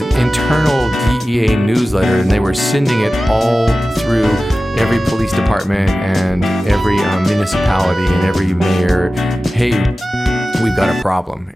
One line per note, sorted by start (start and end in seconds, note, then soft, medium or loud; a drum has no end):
0.00 0.10 D4 medium
0.00 0.10 G4 medium
0.00 0.12 A4 medium
0.10 0.68 B1 medium
0.10 1.14 A3 medium
0.10 1.15 C#4 medium
0.10 1.15 D4 medium
0.10 1.15 F#4 medium
0.10 kick loud
0.10 closed hi-hat medium
0.15 0.24 E4 medium
0.15 0.22 G4 medium
0.15 1.20 B4 loud
0.37 0.54 B2 medium
0.37 0.55 A3 medium
0.37 0.55 D4 medium
0.37 0.55 F#4 loud
0.37 closed hi-hat medium
0.53 closed hi-hat soft
0.66 snare loud
0.66 closed hi-hat medium
0.79 0.91 B1 medium
0.79 snare soft
0.79 closed hi-hat soft
0.92 1.09 B2 medium
0.92 1.16 B2 medium
0.92 1.10 A3 loud
0.92 1.10 D4 loud
0.92 1.10 F#4 loud
0.92 closed hi-hat medium
1.07 kick medium
1.20 closed hi-hat medium
1.34 1.57 B2 medium
1.47 1.64 B2 medium
1.47 1.99 A3 medium
1.47 1.65 A3 medium
1.47 2.00 C#4 medium
1.47 2.00 D4 medium
1.47 1.65 D4 medium
1.47 1.65 F#4 medium
1.47 2.00 F#4 medium
1.47 kick medium
1.47 closed hi-hat medium
1.75 snare loud
1.75 closed hi-hat medium
1.89 2.00 B1 medium
2.02 2.19 B2 medium
2.02 2.25 B2 medium
2.02 2.19 A3 medium
2.02 2.28 A3 medium
2.02 2.29 C#4 medium
2.02 2.20 D4 medium
2.02 2.29 D4 medium
2.02 2.20 F#4 loud
2.02 2.30 F#4 medium
2.02 open hi-hat medium
2.29 2.53 B1 medium
2.29 3.34 A3 medium
2.29 3.34 C#4 medium
2.29 3.34 D4 medium
2.29 3.34 F#4 medium
2.29 kick loud
2.29 closed hi-hat medium
2.45 closed hi-hat soft
2.57 2.74 B2 medium
2.57 2.75 A3 medium
2.57 2.75 D4 loud
2.57 2.75 F#4 medium
2.57 closed hi-hat medium
2.72 closed hi-hat soft
2.85 3.05 B4 medium
2.85 snare medium
2.85 closed hi-hat medium
3.03 3.14 D5 medium
3.12 3.36 B1 medium
3.12 3.29 B2 medium
3.12 3.30 A3 medium
3.12 3.30 D4 medium
3.12 3.30 F#4 medium
3.12 closed hi-hat medium
3.17 4.00 E5 loud
3.27 kick medium
3.40 3.52 B2 medium
3.40 closed hi-hat medium
3.66 3.93 B1 medium
3.66 3.84 B2 medium
3.66 4.19 A3 medium
3.66 3.85 A3 medium
3.66 4.19 C#4 medium
3.66 4.20 D4 medium
3.66 3.85 D4 medium
3.66 4.20 F#4 medium
3.66 3.85 F#4 medium
3.66 kick medium
3.66 closed hi-hat medium
3.82 closed hi-hat soft
3.95 4.20 A1 medium
3.95 4.27 D5 medium
3.95 snare loud
3.95 closed hi-hat medium
4.09 closed hi-hat soft
4.21 4.48 F#1 medium
4.21 4.39 B2 medium
4.21 4.48 A3 medium
4.21 4.40 A3 medium
4.21 4.49 C#4 medium
4.21 4.49 D4 medium
4.21 4.40 D4 medium
4.21 4.49 F#4 medium
4.21 4.40 F#4 medium
4.21 open hi-hat medium
4.26 4.37 B4 medium
4.37 4.54 A4 medium
4.37 closed hi-hat soft
4.49 5.07 F#1 medium
4.49 5.53 A#3 medium
4.49 5.54 C#4 medium
4.49 5.54 E4 medium
4.49 5.54 G4 medium
4.49 kick loud
4.49 closed hi-hat medium
4.53 5.58 C#5 loud
4.77 4.94 F#3 medium
4.77 4.94 A#3 medium
4.77 4.95 E4 medium
4.77 4.95 G4 medium
4.77 closed hi-hat medium
4.92 closed hi-hat soft
5.06 snare loud
5.06 closed hi-hat medium
5.19 5.30 F#1 medium
5.19 closed hi-hat soft
5.32 5.55 F#2 medium
5.32 5.49 F#3 medium
5.32 5.49 A#3 medium
5.32 5.49 E4 medium
5.32 5.50 G4 loud
5.32 closed hi-hat medium
5.47 kick medium
5.60 closed hi-hat medium
5.73 5.96 F#2 medium
5.86 6.04 F#3 medium
5.86 6.39 A#3 medium
5.86 6.04 A#3 medium
5.86 6.39 C#4 medium
5.86 6.39 E4 medium
5.86 6.04 E4 medium
5.86 6.04 G4 medium
5.86 6.40 G4 medium
5.86 kick medium
5.86 closed hi-hat medium
6.15 snare loud
6.15 closed hi-hat medium
6.29 6.40 F#1 medium
6.41 6.65 F#2 medium
6.41 6.59 F#3 medium
6.41 6.68 A#3 medium
6.41 6.59 A#3 medium
6.41 6.68 C#4 medium
6.41 6.68 E4 medium
6.41 6.59 E4 loud
6.41 6.69 G4 medium
6.41 6.60 G4 loud
6.41 open hi-hat medium
6.68 6.93 E1 medium
6.68 7.73 G3 medium
6.68 7.73 B3 medium
6.68 7.74 D4 medium
6.68 7.74 F#4 medium
6.68 6.80 E5 medium
6.68 6.79 G5 medium
6.68 6.98 B5 medium
6.68 kick loud
6.68 closed hi-hat medium
6.84 closed hi-hat soft
6.97 7.14 E3 medium
6.97 7.14 B3 medium
6.97 7.14 D4 medium
6.97 7.15 G4 medium
6.97 closed hi-hat medium
7.01 7.16 A5 medium
7.12 7.25 E5 medium
7.12 closed hi-hat soft
7.25 7.43 D5 medium
7.25 snare loud
7.25 closed hi-hat medium
7.42 7.57 E5 medium
7.52 7.75 E1 medium
7.52 7.68 E3 medium
7.52 7.69 B3 medium
7.52 7.69 D4 medium
7.52 7.69 G4 medium
7.52 closed hi-hat medium
7.56 7.72 D5 loud
7.66 kick medium
7.70 7.81 B4 medium
7.80 7.91 E2 medium
7.80 7.89 E4 medium
7.80 7.89 G4 medium
7.80 8.34 B4 loud
7.80 closed hi-hat medium
8.05 8.30 E2 medium
8.05 8.23 E3 medium
8.05 8.58 G3 medium
8.05 8.58 B3 medium
8.05 8.24 B3 medium
8.05 8.58 D4 medium
8.05 8.24 D4 medium
8.05 8.59 F#4 medium
8.05 8.24 G4 medium
8.05 kick medium
8.05 closed hi-hat medium
8.21 closed hi-hat soft
8.34 8.57 E2 medium
8.34 snare loud
8.34 closed hi-hat medium
8.48 closed hi-hat soft
8.60 8.78 E3 medium
8.60 8.87 G3 medium
8.60 8.87 B3 medium
8.60 8.78 B3 medium
8.60 8.88 D4 medium
8.60 8.79 D4 medium
8.60 8.88 F#4 medium
8.60 8.79 G4 medium
8.60 open hi-hat medium
8.76 snare soft
8.76 closed hi-hat soft
8.88 9.46 B1 loud
8.88 9.93 A3 medium
8.88 9.93 C#4 medium
8.88 9.93 D4 medium
8.88 9.93 F#4 medium
8.88 kick loud
8.88 closed hi-hat medium
9.17 9.33 B2 medium
9.17 9.34 A3 loud
9.17 9.34 D4 medium
9.17 9.34 F#4 loud
9.17 closed hi-hat medium
9.31 closed hi-hat soft
9.44 snare loud
9.44 closed hi-hat medium
9.58 9.69 B1 medium
9.58 closed hi-hat soft
9.71 9.88 B2 medium
9.71 9.94 B2 medium
9.71 9.88 A3 medium
9.71 9.88 D4 loud
9.71 9.89 F#4 loud
9.71 closed hi-hat medium
9.85 kick medium
9.98 closed hi-hat medium
10.03 10.85 F#5 loud
10.13 10.36 B2 medium
10.25 10.43 B2 medium
10.25 10.78 A3 medium
10.25 10.43 A3 medium
10.25 10.78 C#4 medium
10.25 10.78 D4 medium
10.25 10.43 D4 medium
10.25 10.78 F#4 medium
10.25 10.44 F#4 medium
10.25 kick medium
10.25 closed hi-hat medium
10.53 snare loud
10.53 closed hi-hat medium
10.68 10.79 B1 medium
10.79 10.98 B2 medium
10.79 11.03 B2 medium
10.79 11.03 A3 medium
10.79 10.98 A3 medium
10.79 11.03 C#4 medium
10.79 11.03 D4 medium
10.79 10.98 D4 medium
10.79 11.03 F#4 medium
10.79 10.98 F#4 medium
10.79 open hi-hat medium
10.84 11.03 A5 medium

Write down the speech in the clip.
an internal DEA newsletter and they were sending it all through every police department and every um, municipality and every mayor. Hey, we've got a problem.